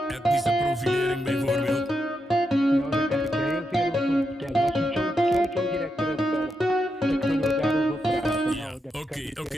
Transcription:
X:1
M:7/4
L:1/8
Q:1/4=146
K:C#mix
V:1 name="Twelve-string acoustic guitar"
z E E2 F2 C C C D2 E C2 | D C D2 E C2 z E C D E2 C- | C D D2 F2 C C C D2 E D2 |]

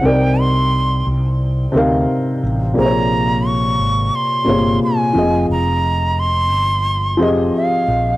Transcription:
X:1
M:4/4
L:1/8
Q:"Swing 16ths" 1/4=88
K:Bbdor
V:1 name="Flute"
g c'2 z4 z | b2 d'2 c'2 a2 | b2 c'3 z f2 |]
V:2 name="Felt piano"
[C,CEB=d]3 z2 [C,CEBf]2 z | [B,,C,B,Acd]3 z2 [B,,C,B,Ad]2 [F,CFAe]- | [F,CFAe]2 z3 [F,CGAe]2 z |]
V:3 name="Fretless electric bass" clef=bass
C,,3 C,,2 =D,, z =A,,, | B,,,3 A,,, z G,,, z F,,, | F,,,3 G,,,2 F,,, z B,,, |]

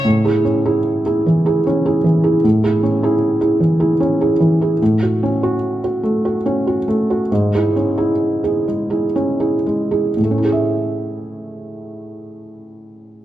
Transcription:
X:1
M:3/4
L:1/16
Q:1/4=73
K:A
V:1 name="Felt piano"
A,, [EG] C [EG]2 [EG] E, [EG] C [EG] E, [EG] | A,, [EG] C [EG]2 [EG] E, [EG] C [EG] E, [EG] | A,, F C F2 F A, F C F A, F | G,, [EG] C [EG]2 [EG] G, [EG] C [EG] G, [EG] |
[A,,A,CEGe]12 |]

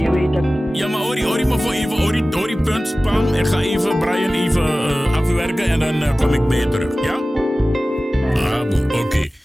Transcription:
X:1
M:4/4
L:1/16
Q:"Swing 16ths" 1/4=78
K:Bb
V:1 name="Synth bell"
z16 | z4 a8- a z3 | z16 |]
V:2 name="Clean electric guitar"
D,2 C2 ^F2 E2 F2 E2 C2 F2 | G,2 B,2 G A F2 G A F2 B,2 G A | B,2 D2 c2 A2 c2 A2 D2 c2 |]
V:3 name="Tine electric piano"
[A,CE^F]4- [A,CEF] z [A,CEA]6- [A,CEA] z3 | [B,DFA]3 [B,DFA]6- [B,DFA] z6 | [C_D=DFA]4- [C_D=DFA] z [CDFG]6- [CDFG] z3 |]
V:4 name="Fretless electric bass" clef=bass
D,,3 z4 C,, z2 E,,2 z E,, z ^F,,, | G,,,3 z4 F,,, z2 A,,,2 z A,,, z A,,, | B,,,3 z4 A,,, z2 C,,2 z C,, z D,, |]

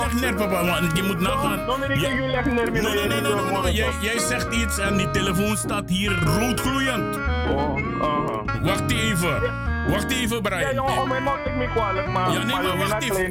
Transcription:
X:1
M:4/4
L:1/8
Q:"Swing" 1/4=200
K:Ebdor
V:1 name="Tenor saxophone"
B, D E2 D3 B,- | B, D E D2 C2 B,- | B, G, A,2 B,3 z | z D2 E2 D2 E- |
E6 z2 | [K:Blyd] E D2 C2 D2 C | B, G, B, A,4 z | C D2 C2 C3 |
A,4 z4 | F =E2 =D2 E2 D | F F C =E4 z |]
V:2 name="Upright piano"
z [G,CFB]3 z2 [F,B,EA] z | z [E,A,DG] z6 | z [D,G,CF]3 [F,B,EA]2 [F,B,EA] z | z3 [G,CFB]3 z2 |
[F,B,EA] z [E,A,DG] z2 [E,A,DG] z2 | [K:Blyd] z [E,A,DG]3 z2 [D,G,CG] z | z [D,G,CF]3 [C,F,B,E]2 [E,A,DG] z | z [D,G,CF]3 z4 |
z [D,G,CF]3 z4 | z8 | z [=E,=A,=DF] z6 |]
V:3 name="Upright bass" clef=bass
E,,4 B,,,4 | G,,,4 B,,,2 D,,2 | E,,4 B,,,4 | E,,3 z B,,,2 =D,,2 |
G,,,2- (3G,,, D,, =D,, B,,,3 B,,, | [K:Blyd] G,,,4 B,,,4 | D,,4 B,,,4 | G,,,2 F,,,2 B,,,2 A,,,2 |
D,,4 B,,,3 z | B,,,3 z F,,,2 =A,,,2 | B,,,3 z F,,,4 |]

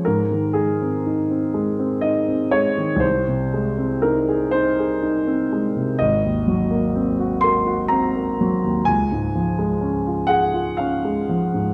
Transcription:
X:1
M:3/4
L:1/16
Q:1/4=61
K:Abmix
V:1 name="Grand piano"
B2 A6 e2 d2 | c4 B2 c4 z2 | e6 c'2 b4 | a6 g2 f4 |]
V:2 name="Grand piano"
A,, E, A, C E C A, C E C A, E, | C,, C, A, C E A E A E C A, C, | A,,, E,, G, B, C G B G C B, G, E,, | D,, A,, F, A, D F A F D A, F, A,, |]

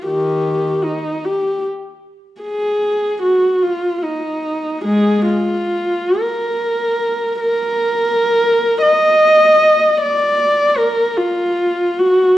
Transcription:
X:1
M:6/8
L:1/8
Q:3/8=49
K:Bbphr
V:1 name="Viola"
[E,=G]2 E G z2 | A2 G F E2 | [A,A] F2 B3 | B3 e3 |
=d2 B F2 G |]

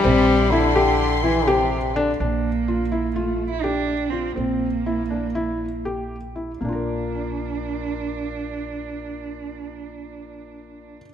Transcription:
X:1
M:9/8
L:1/16
Q:3/8=80
K:Bblyd
V:1 name="String section"
[Edc']16- [Edc']2 | z16 z2 | z16 z2 | z16 z2 |
z16 z2 |]
V:2 name="Felt piano"
C4 E2 G4 E2 G4 D2 | D4 F2 E2 F4 G4 F2 | C4 E2 D2 E4 G4 E2 | [B,DFB]16- [B,DFB]2- |
[B,DFB]16- [B,DFB]2 |]
V:3 name="Cello"
z16 z2 | B,8 A,3 E D4 C2 | B,12- B,2 z4 | D16- D2- |
D16- D2 |]
V:4 name="French horn" clef=bass
G,4 D,6 E,2 C,4 D,2 | z16 z2 | z16 z2 | z16 z2 |
z16 z2 |]
V:5 name="Upright bass" clef=bass
B,,,16- B,,,2 | B,,,16- B,,,2 | B,,,16- B,,,2 | B,,,16- B,,,2- |
B,,,16- B,,,2 |]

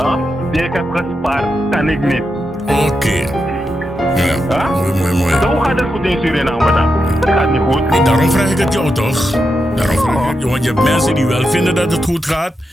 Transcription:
X:1
M:2/4
L:1/16
Q:1/4=91
K:Fm
V:1 name="Grand piano"
[cac']4 [Bb]4 | [Afa]4 [Fcf]4 | [Afa]4 [Gg]4 | [Fdf]4 [dad']4 |
[K:Ab] [fd'f']8 | [ebe']4 [Geg]4 | [Bfb]4 [^G=e^g]4 | [Ece]6 z2 |
[cc']4 [Aa]4 |]
V:2 name="Grand piano" clef=bass
[F,,,F,,] C F, C F, C F, C | [A,,,A,,] A, F, A, F, A, F, A, | D,, D F, D F, D F, D | [F,,,F,,] D F, D F, D F, D |
[K:Ab] D,, B, F, B, F, B, F, B, | [E,,,E,,] E G, E G, E G, E | [F,,,F,,] C F, C =E,, =D ^G, D | [E,,,E,,] E A, E E,, E G, E |
[A,,,A,,] A, E C A, E, A, C |]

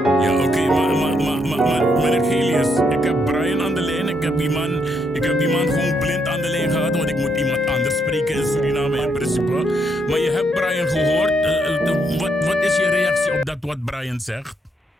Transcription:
X:1
M:3/4
L:1/16
Q:1/4=68
K:Gb
V:1 name="Clarinet"
G6 z2 B4 | =A8- A2 =c _c | d3 =c3 c4- c B | A4 G2 A2 B2 d =c |
e3 =d3 d4- d =c |]
V:2 name="Grand piano"
[Adfa]3 [Begb]4 [Gceg] [FBdf]3 [Ace] | [^Fc=d^f]8- [Fcdf]2 z2 | z12 | z12 |
z12 |]
V:3 name="Grand piano" clef=bass
G,, D E D A, D D, C, D, C, D, D | =D,, =C =D C =E, C =D, =C, D, C, D, C | D,,4 [F,A,DE]8 | D,,4 [F,B,=CG]8 |
E,,4 [F,B,E=G]8 |]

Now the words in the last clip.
Ja, oké, maar, maar, maar, maar, maar, meneer Gelius, ik heb Brian aan de lijn. Ik heb, die man, ik heb die man gewoon blind aan de lijn gehad, want ik moet iemand anders spreken in Suriname in principe. Maar je hebt Brian gehoord. Eh, eh, wat, wat is je reactie op dat wat Brian zegt?